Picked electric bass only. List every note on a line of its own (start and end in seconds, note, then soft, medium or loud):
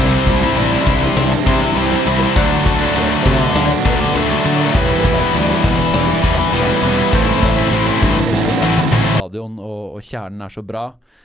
0.00 0.15 C2 medium
0.27 0.45 C2 medium
0.57 0.75 A1 medium
0.87 1.05 C2 medium
1.17 1.35 C2 medium
1.46 1.65 C3 medium
1.76 1.94 C2 medium
2.07 2.24 C2 medium
2.36 2.54 D2 medium
2.66 2.84 D2 medium
2.95 3.14 D2 medium
3.26 3.44 C3 medium
3.55 3.73 D2 medium
3.85 4.03 D2 medium
4.15 4.33 D2 medium
4.46 4.63 D3 loud
4.75 4.93 E1 medium
5.05 5.23 E1 medium
5.35 5.53 D2 medium
5.64 5.82 E1 loud
5.94 6.12 E1 loud
6.24 6.42 E2 loud
6.53 6.71 E1 medium
6.82 7.01 E1 medium
7.13 7.31 A1 medium
7.43 7.61 A1 medium
7.71 7.90 A1 loud
8.02 8.20 G2 medium
8.31 8.50 A1 loud
8.62 8.80 A1 loud
8.91 9.10 A1 medium